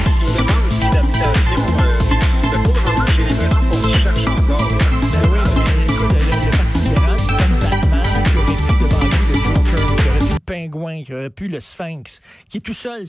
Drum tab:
CC |x---------------|----------------|----------------|----------------|
RD |x---x---x---x---|x---x---x---x---|x---x---x---x---|x---x---x---x---|
HH |x-oxx-oxx-oxx-ox|x-oxx-oxx-oxx-ox|x-oxx-oxx-oxx-ox|x-oxx-oxx-oxx-ox|
CP |----x-------x---|----x----x--x---|----x-------x---|----x----x--x---|
CG |---------o----o-|---o--o-------o-|---------o----o-|---o--o-------o-|
BD |o---o---o---o---|o-o-o---o---o---|o---o---o---o---|o-o-o---o---o---|

CC |----------------|----------------|
RD |x---x---x---x---|x---x---x---x---|
HH |x-oxx-oxx-oxx-ox|x-oxx-oxx-oxx-ox|
CP |----x-------x---|----x----x--x---|
CG |---------o----o-|---o--o-------o-|
BD |o---o---o---o---|o-o-o---o---o---|